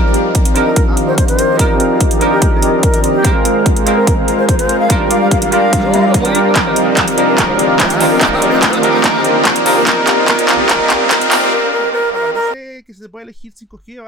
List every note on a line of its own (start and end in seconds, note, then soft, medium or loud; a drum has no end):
0.00 3.21 D#3 medium
0.00 0.52 F3 loud
0.00 0.53 C4 medium
0.00 4.86 C4 medium
0.00 0.54 D#4 medium
0.00 3.21 F4 medium
0.00 0.53 G4 medium
0.00 0.53 A#4 medium
0.00 0.54 A#4 loud
0.00 9.83 A#4 medium
0.00 0.53 D5 medium
0.00 0.53 D#5 medium
0.00 0.53 F5 medium
0.00 riser medium
0.14 closed hi-hat medium
0.35 kick medium
0.35 closed hi-hat medium
0.45 closed hi-hat medium
0.55 0.67 F3 loud
0.55 1.57 C4 medium
0.55 0.67 D4 medium
0.55 0.68 D#4 medium
0.55 1.57 G4 medium
0.55 1.57 A#4 medium
0.55 0.68 A#4 loud
0.55 1.57 D5 medium
0.55 1.57 D#5 medium
0.55 1.57 F5 medium
0.55 closed hi-hat medium
0.66 0.82 A#4 medium
0.76 kick medium
0.76 closed hi-hat medium
0.97 closed hi-hat medium
1.08 1.14 C5 medium
1.18 1.24 C5 medium
1.18 kick loud
1.18 closed hi-hat medium
1.28 1.57 C5 medium
1.28 closed hi-hat medium
1.39 closed hi-hat medium
1.57 2.18 F3 loud
1.57 2.19 C4 medium
1.57 2.19 D#4 medium
1.57 2.19 G4 medium
1.57 1.75 A#4 medium
1.57 2.19 A#4 medium
1.57 2.20 A#4 loud
1.57 2.19 D5 medium
1.57 2.19 D#5 medium
1.57 2.19 F5 medium
1.57 kick medium
1.57 closed hi-hat medium
1.80 closed hi-hat medium
2.01 kick medium
2.01 closed hi-hat medium
2.11 closed hi-hat medium
2.20 2.32 F3 medium
2.20 3.22 C4 medium
2.20 2.33 D4 medium
2.20 2.33 D#4 medium
2.20 3.22 G4 medium
2.20 3.22 A#4 medium
2.20 2.33 A#4 loud
2.20 3.22 D5 medium
2.20 3.22 D#5 medium
2.20 3.22 A#5 medium
2.20 closed hi-hat medium
2.32 2.48 G4 medium
2.42 kick loud
2.42 closed hi-hat medium
2.62 closed hi-hat medium
2.83 2.99 A#4 loud
2.83 kick loud
2.83 closed hi-hat medium
2.94 closed hi-hat medium
3.04 closed hi-hat medium
3.14 3.29 G4 medium
3.23 3.83 G#3 loud
3.23 3.84 G#3 medium
3.23 4.88 G#3 medium
3.23 3.84 C4 medium
3.23 11.48 F4 medium
3.23 3.85 F4 medium
3.23 3.84 G#4 medium
3.23 3.84 A#4 medium
3.23 3.84 C5 medium
3.23 3.84 F5 medium
3.23 kick loud
3.23 closed hi-hat medium
3.27 3.85 A#4 loud
3.45 closed hi-hat medium
3.66 kick loud
3.66 closed hi-hat medium
3.76 closed hi-hat medium
3.86 3.98 G#3 medium
3.86 4.87 G#3 medium
3.86 3.98 C4 medium
3.86 3.99 F4 medium
3.86 4.87 G#4 medium
3.86 4.87 A#4 medium
3.86 3.99 A#4 loud
3.86 4.87 C5 medium
3.86 4.87 F5 medium
3.86 closed hi-hat medium
3.97 4.13 A#4 medium
4.07 kick loud
4.07 closed hi-hat medium
4.28 closed hi-hat medium
4.38 4.45 C5 medium
4.48 4.55 C5 medium
4.48 kick loud
4.48 closed hi-hat medium
4.59 4.79 C5 medium
4.59 closed hi-hat medium
4.69 closed hi-hat medium
4.80 4.94 F5 medium
4.88 5.49 G3 medium
4.88 6.54 G3 medium
4.88 5.50 G3 medium
4.88 5.49 D4 medium
4.88 6.54 D4 medium
4.88 5.50 F4 medium
4.88 5.50 G4 medium
4.88 5.50 A#4 medium
4.88 5.51 A#4 loud
4.88 5.50 D5 medium
4.88 5.50 F5 medium
4.88 kick loud
4.88 closed hi-hat medium
5.11 5.17 F5 medium
5.11 closed hi-hat medium
5.21 5.28 F5 medium
5.31 5.38 F5 medium
5.31 kick loud
5.31 closed hi-hat medium
5.42 5.49 F5 medium
5.42 closed hi-hat medium
5.51 5.63 G3 loud
5.51 6.22 G3 medium
5.51 5.64 D4 medium
5.51 5.64 F4 medium
5.51 6.22 G4 medium
5.51 6.22 A#4 medium
5.51 5.64 A#4 loud
5.51 6.22 D5 medium
5.51 6.10 F5 medium
5.51 6.22 A#5 medium
5.51 closed hi-hat medium
5.73 kick medium
5.73 closed hi-hat medium
5.94 closed hi-hat medium
6.14 kick loud
6.14 closed hi-hat medium
6.24 6.33 G3 medium
6.24 6.32 G3 loud
6.24 6.33 D4 medium
6.24 6.34 F4 medium
6.24 6.32 G4 medium
6.24 6.32 A#4 medium
6.24 6.34 A#4 medium
6.24 6.32 D5 medium
6.24 6.32 G5 loud
6.24 closed hi-hat medium
6.34 6.53 G3 medium
6.34 6.53 D4 medium
6.34 6.53 F4 medium
6.34 6.53 G4 medium
6.34 6.53 A#4 medium
6.34 6.54 A#4 medium
6.34 6.53 D5 medium
6.34 6.53 F5 medium
6.34 closed hi-hat medium
6.54 9.83 D#3 medium
6.54 7.14 F3 medium
6.54 7.15 C4 medium
6.54 11.48 C4 medium
6.54 7.16 D#4 medium
6.54 7.15 G4 medium
6.54 7.15 A#4 medium
6.54 7.16 A#4 loud
6.54 7.15 D5 medium
6.54 7.15 D#5 medium
6.54 7.15 F5 medium
6.54 kick loud
6.54 clap soft
6.54 closed hi-hat medium
6.76 closed hi-hat medium
6.97 kick loud
6.97 clap medium
6.97 closed hi-hat medium
7.08 closed hi-hat medium
7.17 7.29 F3 medium
7.17 7.37 C4 medium
7.17 7.29 D4 medium
7.17 7.30 D#4 medium
7.17 7.37 G4 medium
7.17 7.37 A#4 medium
7.17 7.30 A#4 loud
7.17 7.37 D5 medium
7.17 7.37 D#5 medium
7.17 7.37 F5 medium
7.17 closed hi-hat medium
7.28 7.37 A#4 medium
7.36 7.97 F3 medium
7.36 7.98 C4 medium
7.36 7.98 D#4 medium
7.36 7.98 G4 medium
7.36 7.98 A#4 medium
7.36 7.98 D5 medium
7.36 7.98 D#5 medium
7.36 7.98 F5 loud
7.36 kick loud
7.36 clap medium
7.36 closed hi-hat medium
7.40 7.99 A#4 loud
7.59 closed hi-hat medium
7.80 kick loud
7.80 clap medium
7.80 closed hi-hat medium
7.90 closed hi-hat medium
8.00 8.12 F3 medium
8.00 8.19 C4 medium
8.00 8.12 D4 medium
8.00 8.12 D#4 medium
8.00 8.19 G4 medium
8.00 8.19 A#4 medium
8.00 8.13 A#4 loud
8.00 8.19 D5 medium
8.00 8.19 D#5 medium
8.00 8.19 F5 medium
8.00 open hi-hat medium
8.11 8.19 A#4 medium
8.19 8.80 F3 loud
8.19 8.81 C4 medium
8.19 8.81 D#4 medium
8.19 8.81 G4 medium
8.19 8.81 A#4 medium
8.19 8.82 A#4 loud
8.19 8.81 D5 medium
8.19 8.81 D#5 medium
8.19 8.81 F5 loud
8.19 kick loud
8.19 clap medium
8.19 closed hi-hat medium
8.42 closed hi-hat medium
8.62 kick loud
8.62 clap medium
8.62 closed hi-hat medium
8.73 closed hi-hat medium
8.82 8.95 F3 medium
8.82 9.02 C4 medium
8.82 8.95 D4 medium
8.82 8.95 D#4 medium
8.82 9.02 G4 medium
8.82 9.02 A#4 medium
8.82 8.96 A#4 loud
8.82 9.02 D5 medium
8.82 9.02 D#5 medium
8.82 9.02 F5 medium
8.82 closed hi-hat medium
8.94 9.02 A#4 medium
9.02 9.63 F3 medium
9.02 9.63 C4 medium
9.02 9.64 D#4 medium
9.02 9.63 G4 medium
9.02 9.63 A#4 medium
9.02 9.63 D5 medium
9.02 9.63 D#5 medium
9.02 9.63 F5 medium
9.02 kick loud
9.02 clap medium
9.02 closed hi-hat medium
9.06 9.65 A#4 loud
9.24 closed hi-hat medium
9.45 kick loud
9.45 clap medium
9.45 closed hi-hat medium
9.56 closed hi-hat medium
9.65 9.77 F3 medium
9.65 9.85 C4 medium
9.65 9.78 D4 medium
9.65 9.78 D#4 medium
9.65 9.85 G4 medium
9.65 9.85 A#4 medium
9.65 9.78 A#4 loud
9.65 9.85 D5 medium
9.65 9.85 D#5 medium
9.65 9.85 F5 medium
9.65 open hi-hat medium
9.76 9.85 A#4 medium
9.85 10.25 F3 loud
9.85 11.50 G#3 medium
9.85 10.26 C4 medium
9.85 10.27 D#4 medium
9.85 10.26 G4 medium
9.85 10.26 A#4 medium
9.85 11.50 A#4 medium
9.85 10.03 A#4 medium
9.85 10.27 A#4 loud
9.85 10.26 D5 medium
9.85 10.26 D#5 medium
9.85 10.26 F5 loud
9.85 kick loud
9.85 clap medium
9.85 closed hi-hat medium
10.07 clap medium
10.07 closed hi-hat medium
10.26 10.66 F3 medium
10.26 10.68 C4 medium
10.26 10.68 D#4 medium
10.26 10.68 G4 medium
10.26 10.68 A#4 medium
10.26 10.44 A#4 loud
10.26 10.69 A#4 loud
10.26 10.68 D5 medium
10.26 10.68 D#5 medium
10.26 10.68 F5 loud
10.26 kick loud
10.26 clap medium
10.26 closed hi-hat medium
10.39 closed hi-hat medium
10.49 clap medium
10.49 closed hi-hat medium
10.68 11.08 F3 loud
10.68 11.09 C4 loud
10.68 11.10 D#4 medium
10.68 11.09 G4 medium
10.68 10.85 A#4 medium
10.68 11.09 A#4 medium
10.68 11.10 A#4 loud
10.68 11.09 D5 medium
10.68 11.09 D#5 medium
10.68 11.09 F5 loud
10.68 kick loud
10.68 clap medium
10.68 closed hi-hat medium
10.90 clap medium
10.90 closed hi-hat medium
11.09 11.50 F3 loud
11.09 11.51 C4 medium
11.09 11.51 D#4 loud
11.09 11.51 G4 medium
11.09 11.50 A#4 medium
11.09 11.27 A#4 loud
11.09 11.51 D5 medium
11.09 11.51 D#5 medium
11.09 11.51 F5 medium
11.09 kick loud
11.09 clap loud
11.09 closed hi-hat medium
11.13 11.52 A#4 loud
11.21 closed hi-hat medium
11.31 clap medium
11.31 open hi-hat loud
11.52 11.68 A#4 medium
11.72 11.89 A#4 loud
11.93 12.09 A#4 loud
12.14 12.30 A#4 medium
12.35 12.51 A#4 loud